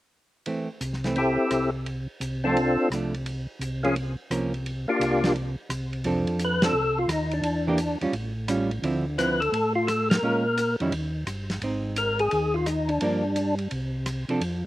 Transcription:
0.46 0.67 E3 soft
0.46 0.68 A3 soft
0.46 0.68 C4 medium
0.46 ride soft
0.81 1.38 C2 medium
0.81 hi-hat pedal soft
0.81 ride medium
0.93 snare soft
1.04 1.16 E3 medium
1.04 1.16 A3 medium
1.04 1.16 C4 medium
1.04 snare soft
1.04 ride soft
1.16 1.70 C4 soft
1.16 1.70 E4 soft
1.16 1.71 G4 soft
1.16 1.71 A4 medium
1.16 ride soft
1.51 2.08 C2 medium
1.51 cross-stick medium
1.51 hi-hat pedal soft
1.51 ride medium
1.86 ride soft
2.20 2.77 C2 medium
2.20 hi-hat pedal medium
2.20 ride medium
2.44 2.56 F3 medium
2.44 2.56 A3 medium
2.44 2.89 C4 medium
2.44 2.89 D4 medium
2.44 2.56 D4 medium
2.44 2.89 F4 medium
2.44 2.89 A4 medium
2.57 ride soft
2.90 3.47 C2 medium
2.90 3.13 F3 soft
2.90 3.13 A3 medium
2.90 3.13 D4 medium
2.90 cross-stick medium
2.90 hi-hat pedal soft
2.90 ride medium
3.14 ride soft
3.26 ride medium
3.59 4.16 C2 medium
3.59 hi-hat pedal soft
3.59 ride medium
3.83 3.95 F3 medium
3.83 3.94 A#3 medium
3.83 3.95 A#3 medium
3.83 3.95 C#4 medium
3.83 3.96 C#4 medium
3.83 3.95 F4 medium
3.83 3.95 G#4 medium
3.83 ride soft
3.96 ride soft
4.30 4.87 C2 medium
4.30 4.51 F3 medium
4.30 4.52 A#3 medium
4.30 4.52 C#4 medium
4.30 cross-stick medium
4.30 hi-hat pedal medium
4.30 ride medium
4.54 ride soft
4.66 ride soft
4.88 5.33 A#3 medium
4.88 5.33 D4 medium
4.88 5.33 F4 medium
4.88 5.33 G4 medium
4.99 5.56 C2 medium
4.99 hi-hat pedal medium
4.99 ride medium
5.24 5.34 F3 medium
5.24 5.35 A#3 medium
5.24 5.35 D4 medium
5.24 snare soft
5.24 ride soft
5.36 ride soft
5.69 6.26 C2 medium
5.69 cross-stick medium
5.69 hi-hat pedal soft
5.69 ride medium
5.93 ride soft
6.04 6.71 F2 medium
6.04 6.58 F3 medium
6.04 6.58 C4 medium
6.04 6.59 D4 medium
6.04 6.59 A4 medium
6.04 ride medium
6.27 ride soft
6.39 hi-hat pedal medium
6.39 ride medium
6.44 6.65 B4 medium
6.62 6.73 F3 medium
6.62 6.74 C4 medium
6.62 6.74 D4 medium
6.62 6.74 A4 medium
6.62 7.00 A4 loud
6.62 snare medium
6.62 ride medium
6.73 7.06 C2 medium
6.98 7.10 F4 medium
7.08 7.41 D#2 medium
7.08 7.34 D#4 medium
7.08 cross-stick medium
7.08 hi-hat pedal medium
7.08 ride medium
7.31 7.98 D4 medium
7.31 ride soft
7.42 7.97 E2 medium
7.42 ride medium
7.67 7.78 E3 medium
7.67 7.78 A#3 medium
7.67 7.78 D4 medium
7.67 7.79 G4 medium
7.78 hi-hat pedal soft
7.78 ride medium
8.01 8.07 E2 soft
8.01 8.13 G3 medium
8.01 8.13 C#4 medium
8.01 8.13 F4 medium
8.01 ride soft
8.12 8.79 A1 medium
8.12 ride medium
8.48 8.69 G3 medium
8.48 8.69 C#4 medium
8.48 8.70 F4 medium
8.48 cross-stick medium
8.48 hi-hat pedal medium
8.48 ride medium
8.71 ride soft
8.82 9.49 D2 medium
8.82 9.04 D3 medium
8.82 9.04 F3 medium
8.82 9.04 C4 medium
8.82 9.04 E4 medium
8.82 ride medium
9.18 9.39 D3 medium
9.18 9.39 F3 medium
9.18 9.39 C4 medium
9.18 9.39 E4 medium
9.18 9.42 B4 medium
9.18 hi-hat pedal medium
9.18 ride medium
9.40 9.73 A4 medium
9.40 ride soft
9.52 10.19 A2 medium
9.52 ride medium
9.76 9.88 F4 medium
9.87 10.09 A4 medium
9.87 cross-stick medium
9.87 hi-hat pedal soft
9.87 ride medium
10.10 10.76 A#4 medium
10.10 snare medium
10.10 ride medium
10.22 10.76 A#2 medium
10.22 10.44 G#3 medium
10.22 10.44 C#4 medium
10.22 10.44 F4 medium
10.58 hi-hat pedal medium
10.58 ride medium
10.80 10.91 F2 medium
10.80 10.92 D#3 soft
10.80 10.92 G3 medium
10.80 10.92 C#4 medium
10.80 10.92 E4 medium
10.80 ride soft
10.91 11.24 D#2 medium
10.91 ride medium
11.26 11.59 G1 medium
11.26 cross-stick medium
11.26 hi-hat pedal soft
11.26 ride medium
11.50 snare soft
11.50 ride soft
11.62 12.28 G#1 medium
11.62 12.60 C4 soft
11.62 12.61 D#4 soft
11.62 ride medium
11.96 12.21 A#4 medium
11.96 hi-hat pedal medium
11.96 ride medium
12.19 12.56 G#4 medium
12.19 ride soft
12.31 12.99 D#2 medium
12.31 ride medium
12.54 12.67 F4 medium
12.66 12.90 D#4 medium
12.66 cross-stick medium
12.66 hi-hat pedal medium
12.66 ride medium
12.88 13.55 D4 medium
12.88 ride soft
13.01 13.68 G2 medium
13.01 13.22 F3 medium
13.01 13.23 A#3 medium
13.01 13.23 D4 medium
13.01 ride medium
13.36 hi-hat pedal medium
13.36 ride medium
13.59 ride soft
13.71 14.25 C2 medium
13.71 ride medium
14.06 cross-stick medium
14.06 hi-hat pedal soft
14.06 ride medium
14.29 14.40 C3 medium
14.29 14.41 F3 medium
14.29 14.41 C4 medium
14.29 14.41 D4 medium
14.29 14.41 A4 medium
14.29 ride soft
14.41 14.66 F2 medium
14.41 ride medium

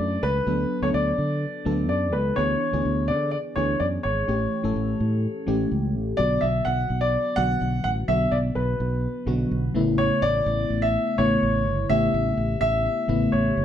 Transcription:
0.00 0.17 F#2 medium
0.00 0.46 F#3 medium
0.00 0.28 A3 medium
0.00 0.49 C#4 medium
0.00 0.47 D4 medium
0.00 0.49 E4 medium
0.00 0.48 A4 medium
0.00 0.24 D5 medium
0.23 0.40 C#2 medium
0.23 0.79 B4 medium
0.46 0.64 D2 medium
0.46 0.73 F#3 medium
0.46 0.74 B3 medium
0.46 0.74 D4 medium
0.46 0.74 A4 medium
0.82 0.91 D2 medium
0.82 1.45 F#3 medium
0.82 1.45 B3 medium
0.82 1.45 D4 medium
0.82 1.45 A4 medium
0.82 0.88 C#5 medium
0.94 1.11 D2 medium
0.94 1.86 D5 medium
1.18 1.44 D3 medium
1.65 1.90 D2 medium
1.65 2.19 F#3 medium
1.65 2.19 B3 medium
1.65 2.20 D4 medium
1.65 2.20 A4 medium
1.89 2.14 F#2 medium
1.89 2.11 D5 medium
2.12 2.31 C#2 medium
2.12 2.38 B4 medium
2.36 2.55 D2 medium
2.36 2.64 E3 medium
2.36 2.64 B3 medium
2.36 2.64 D4 medium
2.36 2.64 G#4 medium
2.36 3.04 C#5 medium
2.72 2.82 D2 loud
2.72 3.35 E3 medium
2.72 3.35 B3 medium
2.72 3.36 D4 medium
2.72 3.36 G#4 medium
2.85 3.11 D2 medium
3.08 3.35 D3 medium
3.08 3.30 D5 medium
3.31 3.37 D5 medium
3.56 3.74 D2 medium
3.56 4.10 E3 medium
3.56 4.10 B3 medium
3.56 4.10 D4 medium
3.56 4.10 G#4 medium
3.56 3.78 C#5 medium
3.80 3.97 F#2 medium
3.80 3.85 D5 medium
4.03 4.22 G#1 medium
4.03 5.66 C#5 medium
4.28 4.45 A1 medium
4.28 4.54 E3 medium
4.28 4.55 A3 medium
4.28 4.55 C#4 medium
4.28 4.55 G4 medium
4.63 4.73 A1 medium
4.63 5.26 E3 medium
4.63 5.26 A3 medium
4.63 5.26 C#4 medium
4.63 5.27 A4 medium
4.76 4.93 A1 medium
5.00 5.26 A2 medium
5.47 5.65 A1 medium
5.47 6.00 E3 medium
5.47 6.00 A3 medium
5.47 6.01 C#4 medium
5.47 6.01 G4 medium
5.72 5.95 C#2 medium
5.95 6.12 A1 medium
6.17 6.36 B1 medium
6.17 6.89 D3 medium
6.17 6.90 F#3 medium
6.17 6.90 B3 medium
6.17 6.90 F#4 medium
6.17 6.42 D5 medium
6.41 6.60 B1 medium
6.41 6.64 E5 medium
6.65 6.84 B1 medium
6.65 6.99 F#5 medium
6.90 7.16 B1 medium
7.01 7.38 D5 medium
7.36 7.55 B1 medium
7.36 7.90 D3 medium
7.36 7.91 F#3 medium
7.36 7.91 B3 medium
7.36 7.91 F#4 medium
7.36 7.82 F#5 loud
7.62 7.79 B1 medium
7.84 8.02 A1 medium
7.84 7.89 F#5 medium
8.08 8.26 B1 loud
8.08 8.80 D3 medium
8.08 8.80 F#3 medium
8.08 8.80 B3 medium
8.08 8.80 F#4 medium
8.08 8.33 E5 loud
8.31 8.49 B1 loud
8.31 8.37 D5 medium
8.55 8.73 B1 medium
8.55 9.71 B4 medium
8.80 9.06 B1 medium
9.26 9.44 B1 medium
9.26 9.75 D3 medium
9.26 9.75 F#3 medium
9.26 9.74 B3 medium
9.26 9.75 F#4 medium
9.51 9.69 B1 medium
9.75 10.10 A1 medium
9.75 10.51 C#3 medium
9.75 10.51 A3 medium
9.75 10.52 B3 medium
9.75 10.52 E4 loud
9.98 10.23 C#5 medium
10.22 10.40 A1 medium
10.22 10.84 D5 loud
10.46 10.64 A1 loud
10.70 10.96 A1 medium
10.82 11.16 E5 loud
11.18 11.36 A1 medium
11.18 11.71 C#3 medium
11.18 11.72 A3 medium
11.18 11.72 B3 medium
11.18 11.72 E4 medium
11.18 11.86 C#5 medium
11.43 11.67 A1 loud
11.67 11.83 G1 medium
11.89 12.07 A1 medium
11.89 12.61 C#3 medium
11.89 12.61 A3 medium
11.89 12.61 B3 medium
11.89 12.61 G4 medium
11.89 12.57 E5 loud
12.14 12.31 A1 loud
12.37 12.55 A1 medium
12.61 12.87 A1 medium
12.61 13.52 E5 loud
13.08 13.26 A1 loud
13.08 13.62 C#3 medium
13.08 13.62 A3 medium
13.08 13.62 B3 medium
13.08 13.63 E4 medium
13.32 13.50 A1 medium
13.32 13.65 C#5 medium
13.57 13.65 F#1 medium

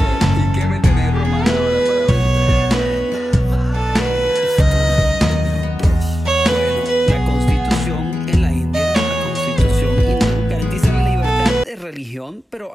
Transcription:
0.00 0.12 G#1 medium
0.00 0.22 E2 medium
0.00 0.81 E3 medium
0.00 0.82 C#4 medium
0.00 0.84 E4 medium
0.00 0.62 A4 medium
0.21 0.75 F#1 medium
0.21 0.61 G#2 medium
0.21 snare loud
0.21 closed hi-hat medium
0.61 0.83 F#2 medium
0.84 1.77 E1 medium
0.84 3.34 E2 medium
0.84 1.46 E3 medium
0.84 3.10 G#3 medium
0.84 1.24 B3 medium
0.84 1.47 G#4 medium
0.84 kick loud
0.84 closed hi-hat medium
1.14 1.24 G4 medium
1.23 2.49 B3 medium
1.23 1.47 G#4 medium
1.46 2.70 E3 medium
1.46 3.32 G#4 medium
1.46 2.11 B4 medium
1.46 snare loud
1.46 closed hi-hat medium
1.86 closed hi-hat medium
2.08 3.02 B1 medium
2.08 2.71 B2 medium
2.08 2.74 C#5 medium
2.08 kick medium
2.08 closed hi-hat soft
2.48 3.74 B3 medium
2.48 kick medium
2.71 3.31 E3 medium
2.71 3.23 B4 medium
2.71 snare loud
2.71 closed hi-hat medium
3.12 3.32 G#3 medium
3.33 4.27 B1 medium
3.33 3.96 B2 medium
3.33 kick loud
3.33 closed hi-hat medium
3.74 4.98 D#4 medium
3.74 3.99 A4 medium
3.95 5.21 D#3 medium
3.95 5.82 F#4 soft
3.95 4.61 B4 loud
3.95 snare loud
3.95 closed hi-hat medium
4.35 closed hi-hat medium
4.58 5.12 C#2 medium
4.58 5.81 F#2 medium
4.58 5.62 D#5 loud
4.58 kick loud
4.58 closed hi-hat medium
4.98 5.82 D#4 medium
4.98 kick medium
5.21 5.75 D#2 medium
5.21 5.82 D#3 medium
5.21 snare loud
5.21 closed hi-hat medium
5.63 6.25 B3 medium
5.83 6.77 E2 medium
5.83 8.33 E2 medium
5.83 kick loud
5.83 closed hi-hat medium
6.25 7.50 B3 medium
6.25 6.49 C#5 loud
6.46 7.71 E3 medium
6.46 8.32 G#4 medium
6.46 6.87 B4 loud
6.46 snare loud
6.46 closed hi-hat medium
6.86 7.11 B4 medium
6.86 closed hi-hat medium
7.08 8.02 B1 medium
7.08 7.72 B2 medium
7.08 7.72 G#4 medium
7.08 kick medium
7.08 closed hi-hat medium
7.48 8.75 B3 medium
7.48 kick medium
7.71 8.32 E3 medium
7.71 snare loud
7.71 closed hi-hat medium
8.13 8.32 G#3 medium
8.33 9.27 E2 medium
8.33 10.84 E2 medium
8.33 kick loud
8.33 closed hi-hat medium
8.75 10.00 B3 medium
8.75 8.96 D#5 medium
8.95 10.20 E3 medium
8.95 10.82 G#4 medium
8.95 9.34 C#5 loud
8.95 snare loud
8.95 closed hi-hat medium
9.35 9.60 C#5 medium
9.35 closed hi-hat medium
9.58 10.12 G#1 medium
9.58 10.22 B2 medium
9.58 10.21 B4 medium
9.58 kick loud
9.58 closed hi-hat medium
9.98 10.86 B3 medium
9.98 kick medium
10.21 10.75 A1 medium
10.21 10.81 E3 medium
10.21 snare loud
10.21 closed hi-hat medium
10.62 10.82 G#3 medium
10.83 11.64 B1 medium
10.83 11.46 B2 medium
10.83 11.47 D#3 medium
10.83 11.64 B3 medium
10.83 11.24 D#4 medium
10.83 11.48 F#4 medium
10.83 kick loud
10.83 closed hi-hat medium
11.23 11.64 D#4 medium
11.23 11.49 A4 medium
11.46 11.64 D#3 medium
11.46 11.64 F#4 medium
11.46 11.64 B4 loud
11.46 snare loud
11.46 closed hi-hat medium

